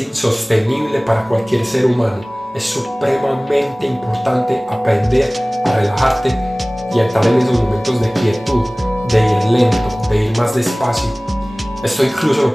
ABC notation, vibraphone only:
X:1
M:4/4
L:1/8
Q:"Swing 16ths" 1/4=96
K:Bm
V:1 name="Vibraphone"
z c b z4 b | B f z3 f B z | B f z3 c b z | z3 b B f z2 |
z c b z4 b |]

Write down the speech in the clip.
insostenible para cualquier ser humano. Es supremamente importante aprender a relajarte y a entrar en esos momentos de quietud, de ir lento, de ir más despacio. Esto incluso lo